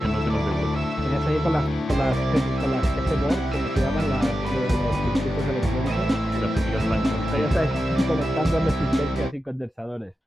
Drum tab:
HH |----------------|x-x-x-x-x-x-x-x-|x-x-x-x-x-x-x-x-|x-x-x-x-x-x-x-x-|
SD |----------------|----o-------o---|----o-------o-o-|----o-------o---|
BD |----------------|o-------o-oo----|o-------o-oo----|o-------o-oo----|

HH |x-x-x-x-x-x-x-x-|
SD |----o-------o-o-|
BD |o-------o-oo----|